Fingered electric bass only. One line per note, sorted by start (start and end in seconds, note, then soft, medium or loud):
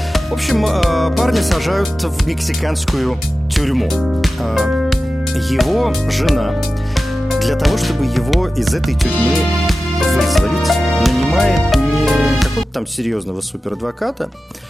0.00 0.11 D#2 medium
0.15 0.47 D2 medium
0.49 0.81 D2 medium
0.83 1.47 D#2 medium
1.52 2.16 D#2 medium
2.20 2.84 D#2 medium
2.88 3.20 D2 medium
3.23 3.54 D2 medium
3.56 4.20 D#2 loud
4.25 4.88 D#2 medium
4.93 5.57 D#2 medium
5.61 5.92 D2 medium
5.95 6.26 G1 medium
6.29 6.93 G#1 medium
6.97 7.61 G#1 medium
7.65 8.29 A#1 medium
8.34 8.65 G#1 medium
8.67 8.99 D2 medium
9.02 9.66 D#2 loud
9.69 10.34 D#2 medium
10.38 11.02 D#2 loud
11.06 11.38 D2 medium
11.40 11.72 G1 medium
12.42 12.63 G#1 medium